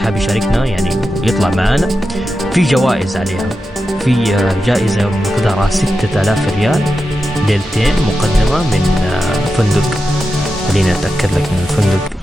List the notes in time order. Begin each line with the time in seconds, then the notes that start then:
Already playing: G3 D4 G4 D5 A5, riser
0.04 G1 G3 G4, kick, shaker
0.16 G3, shaker
0.29 G1 D4, open hi-hat
0.41 G2 G3 D4 G4, shaker
0.54 G1 D4, kick, shaker
0.66 D4, shaker
0.78 G1 G3 G4, open hi-hat
0.91 G1 G3, shaker
1.03 G1 G3, kick, shaker
1.16 G3, shaker
1.28 G1 G3 D4 G4, open hi-hat
1.40 G1 A3, shaker
1.53 G1 A3 D4 A4, kick, shaker
1.65 D4, shaker
1.78 G1 G3, open hi-hat
1.90 G1 G3, shaker
2.02 G1 G3 A#3 A#4 C5, kick, shaker
2.15 G3, shaker
2.27 G1 D4, open hi-hat
2.40 G2 G3 D4 G4, shaker
2.52 G1 A#3 D4 A#4, kick, shaker
2.64 D4, shaker
2.77 G1 G3, open hi-hat
2.89 G1 G3, shaker
3.01 G1 G3, kick, shaker
3.14 G3, shaker
3.26 G1 G3, open hi-hat
3.39 G1 A3, shaker
3.51 G1 D4, kick, shaker
3.64 D4, shaker
3.76 G1 G3, open hi-hat
3.88 G1 G3, shaker
4.01 G1 G3 A#3 A#4, kick, shaker
4.13 G3, shaker
4.25 G1 D4, open hi-hat
4.38 G2 G3 D4 G4, shaker
4.50 G1 D4, kick, shaker
4.63 D4, shaker
4.75 G1 G3 A3 A4, open hi-hat
4.88 G1 G3, shaker
5.00 G1 G3, kick, shaker
5.12 G3, shaker
5.25 G1 G3 D4 G4, open hi-hat
5.37 G2 A3, shaker
5.49 G1 F#3 D4 F#4, kick, shaker
5.62 D4, shaker
5.74 D2 G3, open hi-hat
5.87 G2 G3, shaker
5.99 D2 D3 F#3 F#4 A4 D5, kick, shaker
6.11 D3, shaker
6.24 D2 A3, open hi-hat
6.36 D1 D3 A3 D4, shaker
6.49 D2 F#3 A3 F#4, kick, shaker
6.61 A3, shaker
6.73 D2 D3, open hi-hat
6.86 D2 D3, shaker
6.98 D2 D3, kick, shaker
7.11 D3, shaker
7.23 D2 D3, open hi-hat
7.35 D2 D3, shaker
7.48 D2 A3, kick, shaker
7.60 A3, shaker
7.73 D2 D3, open hi-hat
7.85 D2 C3 D3 A3 D4, shaker
7.97 D2 D3 F#3 F#4, kick, shaker
8.10 D3, shaker
8.22 D2 A3, open hi-hat
8.35 D1 D3 A3 D4, shaker
8.47 D2 A3, kick, shaker
8.60 A3, shaker
8.72 D2 D3 F#3 F#4, open hi-hat
8.84 D2 D3, shaker
8.97 D2 D3, kick, shaker
9.09 D3, shaker
9.21 D2 D3 A3 D4, open hi-hat
9.34 D2 D3, shaker
9.46 D2 F#3 A3 F#4, kick, shaker
9.59 A3, shaker
9.71 D2 D3, open hi-hat
9.83 D2 C3, shaker
9.96 D2 D3 F#3 F#4, kick, shaker
10.08 D3, shaker
10.21 D2 A3, kick, open hi-hat
10.33 D1 D3 A3 D4, shaker
10.45 D2 F#3 A3 F#4, kick, shaker
10.58 A3, shaker
10.70 D2 D3, kick, open hi-hat
10.83 D2 D3, shaker
10.95 D2 D3, kick, shaker
11.07 D3, shaker
11.20 D2 D3, kick, open hi-hat
11.32 D2 D3, shaker
11.44 D2 A3, kick, shaker
11.57 A3, shaker
11.69 D2 D3, kick, open hi-hat
11.82 D2 C3 D3 A3 D4, shaker